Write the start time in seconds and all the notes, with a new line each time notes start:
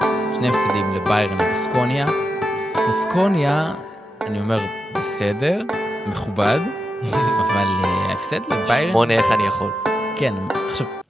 Already playing: G3 A3 C4 D4 E4
0.01 A3 G4
0.48 C5
0.54 A4
0.70 G3
1.06 G4
1.39 A3 A4
1.74 A4
2.07 G3 G4
2.42 A4
2.75 A3 E4
3.04 F4
3.17 F#4
3.31 G4
3.49 G3
4.21 A3
4.57 A4
4.95 G3 G4
5.69 A3 A4
6.16 G4
6.42 G3 G4
7.13 A3 E4
7.49 D5
7.84 G3 C5
8.50 A3 D5
9.18 G3 C5
9.86 A3 A4
10.50 G3
10.55 G4